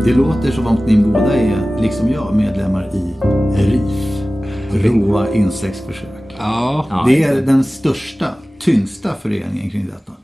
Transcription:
Already playing: C1 C2 B4
1.15 F3 D4 G4 D5
3.21 C2 G2 C5
5.10 E4 G4
5.14 C5

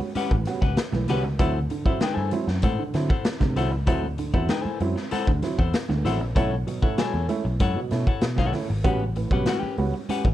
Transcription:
0.00 C#4 F#4, muted clean electric guitar stroke
0.15 C#4 F#4 G4 B4 F#5, muted picked electric bass stroke, closed hi-hat, high conga
0.31 A1 A2 E3, kick
0.45 G3 B3 C#4 F#4, muted clean electric guitar stroke, snare, closed hi-hat
0.62 C#2 C#4 G4 B4 F#5, kick
0.77 C#4 F#4, snare, closed hi-hat
0.92 B1 A2 E3, muted clean electric guitar stroke, snare, muted conga, high conga, low conga
1.08 C2 G3 B3 C#4 F#4 G4 B4 F#5, snare, closed hi-hat, low conga
1.24 C#2, muted clean electric guitar stroke
1.39 D2 F#3 C4 E4 A4 C5 F#5, kick, closed hi-hat, muted conga
1.70 D3, muted clean electric guitar stroke, closed hi-hat
1.85 F#3 C4 E4 A4 C5 F#5, muted picked electric bass stroke, kick
2.00 D3 D#4 G#4 B4 G5, snare, closed hi-hat, high conga
2.14 G2 E4 A4 C5 G#5
2.18 muted conga
2.31 F#3 C4 E4, muted clean electric guitar stroke, closed hi-hat, high conga
2.48 F#2 C4 E4, muted clean electric guitar stroke, snare
2.62 A2 C4 E4 A4 C5 F#5, kick, closed hi-hat, muted conga, high conga
2.79 D3
2.94 D3 F#3 C4 E4, muted clean electric guitar stroke, snare, closed hi-hat
3.09 E4 A4 C5 F#5, kick
3.25 C4 E4, snare, closed hi-hat, muted conga
3.40 C3 D3, muted clean electric guitar stroke, kick, snare, muted conga, high conga, low conga
3.56 C2 F#3 C4 E4 A4 C5 F#5, snare, closed hi-hat, low conga
3.71 C#2, muted clean electric guitar stroke
3.87 D2 F#3 C4 E4 A4 C5 F#5, kick, closed hi-hat, muted conga
4.03 muted conga
4.18 D3, muted clean electric guitar stroke, closed hi-hat
4.34 E2 F#3 C4 E4 A4 C5 F#5, kick
4.49 D3 D#4 G#4 B4 G5, snare, closed hi-hat, high conga
4.61 E4 A4 C5 G#5
4.65 muted picked electric bass stroke, muted conga
4.80 F#2 F#3 C4 E4, muted clean electric guitar stroke, closed hi-hat, high conga
4.96 C4 E4, muted clean electric guitar stroke, snare
5.11 C4 E4 A4 C5 F#5, muted picked electric bass stroke, closed hi-hat, high conga
5.27 D2 D3, kick
5.42 F#3 C4 E4, muted clean electric guitar stroke, snare, closed hi-hat
5.58 E2 E4 A4 C5 F#5, kick
5.74 C4 E4, snare, closed hi-hat
5.89 D2 D3, muted clean electric guitar stroke, snare, high conga, low conga
6.05 A1 F#3 C4 E4 A4 C5 F#5, snare, closed hi-hat, low conga
6.20 A#1, muted clean electric guitar stroke
6.35 B1 A3 C#4 E4 A4 C#5 F#5, kick, closed hi-hat, muted conga
6.51 muted conga
6.67 B2 F#3, muted clean electric guitar stroke, closed hi-hat
6.82 A3 C#4 E4 A4 C#5 F#5, muted picked electric bass stroke, kick
6.97 B2 F#3 E4 A4 C#5 G#5, snare, closed hi-hat, muted conga, high conga
7.14 E2, muted conga
7.28 A3 C#4 E4, muted clean electric guitar stroke, closed hi-hat, high conga
7.45 B1 C#4 E4, muted clean electric guitar stroke
7.60 F#2 C#4 E4 A4 C#5 F#5, kick, closed hi-hat, muted conga, high conga
7.76 B2 F#3
7.91 B2 A3 C#4 E4, muted clean electric guitar stroke, snare, closed hi-hat
8.07 E4 A4 C#5 F#5, kick
8.21 B2 C#4 E4, muted clean electric guitar stroke, snare, closed hi-hat
8.36 B1 B2 F#3 E4 A4 C#5 F#5, kick, snare, high conga, low conga
8.53 A3 C#4 E4, muted clean electric guitar stroke, snare, open hi-hat, low conga
8.70 G#1, muted clean electric guitar stroke
8.84 A1 G3 B3 C#4 F#4 G4 B4 F#5, kick, closed hi-hat, muted conga
9.00 muted conga
9.16 A2 E3, muted clean electric guitar stroke, closed hi-hat
9.31 B1 G3 B3 C#4 F#4 G4 B4 F#5, kick
9.46 A2 E3 C4 F#4 A#4 F#5, snare, closed hi-hat, high conga
9.59 C#4 G4 B4 G5, muted picked electric bass stroke
9.63 muted conga
9.78 C#2 G3 B3 C#4 F#4, muted clean electric guitar stroke, open hi-hat, high conga
9.94 C#4 F#4, muted clean electric guitar stroke
10.09 C#4 F#4 G4 B4 F#5, muted picked electric bass stroke, closed hi-hat, muted conga, high conga
10.25 A1 A2 E3, kick, muted conga

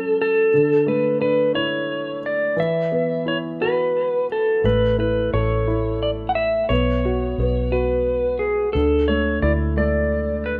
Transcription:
Already playing: F#3 C#4 A4
0.22 A4
0.54 D3
0.87 A3 B4
1.20 D4 B4
1.54 E4 C#5
2.26 D5
2.56 E3 E5
2.92 B3
3.26 E4 C#5
3.61 F#4 B4
4.32 A4
4.64 A1 A3 B4
4.98 E4 B4
5.33 A1 A4 C#5
5.68 E4
6.03 D5
6.29 F#5
6.35 E5
6.69 B1 B3 C#5
7.05 F#4
7.38 B1 B3
7.72 F#4 B4
8.39 G#4
8.73 D2 D3 A4
9.08 A3 C#5
9.42 D2 E4 D5
9.77 A3 D5
10.46 B4

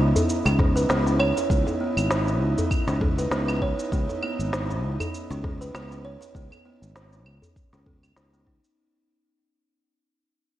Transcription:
Already playing: B3 C#4 D#4 E4
0.00 C#2
0.16 djembe bass, cabasa
0.29 cabasa
0.45 C#2 C#4, djembe slap, cabasa, claves
0.59 B3, kick, snare, djembe bass
0.76 B4, cabasa
0.89 C#2 B3, snare, cabasa
1.06 C#4, cabasa
1.19 C#5, claves
1.37 djembe slap, cabasa
1.50 C#2 B3, kick, cabasa
1.66 djembe tone, cabasa
1.80 B3
1.97 G#1, cabasa, claves
2.10 snare, cabasa
2.27 C#4, cabasa
2.40 C#2
2.58 djembe bass, cabasa
2.71 kick, cabasa, claves
2.88 C#2 C#4, snare, djembe slap, cabasa
3.01 B3, kick, djembe bass
3.19 B4, cabasa
3.31 C#2 B3, snare, cabasa
3.48 C#4, cabasa, claves
3.62 C#5, kick
3.79 cabasa
3.92 C#2 B3, kick, cabasa
4.09 djembe tone, cabasa
4.23 B3, djembe tone, claves
4.39 G#1, cabasa
4.53 snare, cabasa
4.70 C#4, djembe tone, cabasa
4.83 C#2
5.00 djembe bass, cabasa, claves
5.14 cabasa
5.30 C#2 C#4, djembe slap, cabasa
5.44 B3, kick, snare, djembe bass
5.61 B4, cabasa
5.74 C#2 B3, snare, cabasa, claves
5.91 C#4, cabasa
6.05 C#5
6.21 djembe slap, cabasa
6.35 C#2 B3, kick, cabasa
6.51 djembe tone, cabasa, claves
6.65 B3
6.82 G#1, cabasa
6.96 snare, cabasa
7.12 C#4, cabasa
7.26 C#2, claves
7.42 djembe bass, cabasa
7.56 kick, cabasa
7.73 C#2 C#4, snare, djembe slap, cabasa
7.86 B3, kick, djembe bass
8.03 C#4, cabasa, claves
8.16 C#2 D#4, snare, cabasa
8.34 B3, cabasa
8.47 D#4, kick
8.64 cabasa

